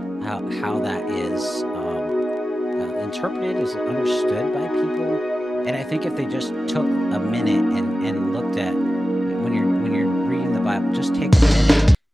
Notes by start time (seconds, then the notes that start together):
Already playing: B3 D#4 F#4 G#4 D#5
2.49 B3 D#4 F#4 G#4 D#5
5.43 F#3 A#3 C#4 D#4 A#4
8.38 F#3 A#3 C#4 D#4 A#4
11.33 G#1, kick, closed hi-hat, crash
11.42 snare
11.51 closed hi-hat
11.69 snare, closed hi-hat
11.79 closed hi-hat
11.88 C#2, kick, closed hi-hat